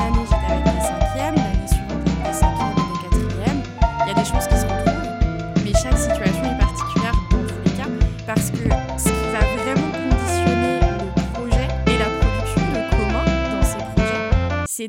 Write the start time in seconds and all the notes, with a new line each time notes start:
Already playing: C2 A#2 G3 G#3 D#4 G#5 C6
0.14 G#5 C6, kick, snare, ride
0.31 C2 C3 E5 A5, kick, ride
0.48 E3 A#3 D4 E5 A5, snare, ride
0.66 E3 A#3 C4 E4 E5 A5, snare, ride
0.83 C4 E4 D#5 G5, snare, ride
1.01 G1 G2 D#5 G5, kick, ride
1.19 D#5 G5, ride
1.33 E3 F#5, snare, ride
1.37 A#3 C4 E4 G5
1.53 C4 E4, kick, ride
1.72 C2 C3, kick, snare, ride
1.89 E3 A#3 D4, snare, ride
2.06 E3 A#3 C4 E4, snare, ride
2.20 F#5
2.25 C4 E4 D#5 G5, snare, ride
2.42 G1 E3 G5 A#5, kick, ride
2.59 E3 A#3 D4 G5 C6, ride
2.77 F3 C6, snare, ride
2.95 snare, ride
3.11 G1 F3 G3 A3 B3, kick, snare, ride
3.30 snare, ride
3.47 G3 B3 F4, snare, ride
3.63 B3 F4, ride
3.78 D2 D3 A5, kick, ride
3.82 F5 A#5
3.99 F5 A#5, ride
4.15 G3 B3 F4 F5 A#5, snare, ride
4.34 D5 G5, kick, ride
4.50 G1 F3 G3 A3 B3 D5 G5, kick, snare, ride
4.69 D5 G5, ride
4.85 G3 B3 F4 F5, snare, ride
5.02 B3 F4, ride
5.21 A1 E3, kick, ride
5.39 ride
5.56 B1 D3, snare, ride
5.74 E5, kick, ride
5.90 C2 C3 E3 A#3 D4 D5, kick, ride
6.09 E5, ride
6.25 C2 E3 A#3 C4 E4, snare, ride
6.43 C4 E4 G5, snare, ride
6.61 A#1 E3 C6, kick, ride
6.79 D6, ride
6.96 A1 F3 C6, snare, ride
7.13 kick, snare, ride
7.31 G1 F3 G3 A3 B3, kick, ride
7.49 ride
7.66 G3 B3 F4, snare, ride
7.84 F3 A3 B3 F4, ride
8.01 A1 E3, kick, ride
8.19 ride
8.36 B1 D3, snare, ride
8.54 snare
8.66 floor tom
8.70 C2 C3 C5 E5 G5, kick, ride
8.89 C5 E5 A#5, ride
9.06 E3 A#3 C4 E4 A4 C5 E5 G5, snare, ride
9.23 C4 E4 C5 E5 G5, ride
9.40 G1 G2 C5 E5 G5, kick, ride
9.57 A4 C5 E5 A#5, ride
9.75 E3 A#3 C4 E4 G4 C5 E5 A5, snare, ride
9.92 C4 E4 C5 E5 A5, ride
10.10 F2 G4 C5 F5 A5, kick, ride
10.27 F4 C5 F5 A5, ride
10.45 D#3 A3 C4 F4 C5 F5 A5, snare, ride
10.63 C5 F5 A5, ride
10.81 C2 A2 C5 F5 G5, kick, ride
10.99 C5 F5 A5, ride
11.16 A#2 C5 F5 G5 A5, snare, ride
11.34 C5 F5 C6, ride
11.51 C2 C3 C5 E5 G5, kick, ride
11.69 C5 E5 G5, ride
11.86 E3 A#3 C4 E4 A4 C5 E5 G5, snare, ride
12.04 C4 E4 C5 E5 G5, ride
12.21 G1 G2 C5 E5 G5, kick, ride
12.39 A4 C5 E5 G5, ride
12.56 E3 A#3 C4 E4 G4 C5 E5 G5, snare, ride
12.74 C4 E4 C5 E5 G5, ride
12.91 C2 C3 G4 C5 E5 A#5, kick, ride
13.09 E4 C5 E5 G5, ride
13.26 E3 A#3 C4 E4 C5 E5 G5, snare, ride
13.44 C4 E4 C5 E5 G5, ride
13.61 G1 A2 C5 E5 A5, kick, ride
13.79 C5 E5 G5, ride
13.97 G2 A3 C5 E5 A#5, kick, snare, ride
14.14 C5 E5 A#5, ride
14.31 F2 C4 C5 F5 A5, kick, ride
14.50 D4 C5 F5 A5, ride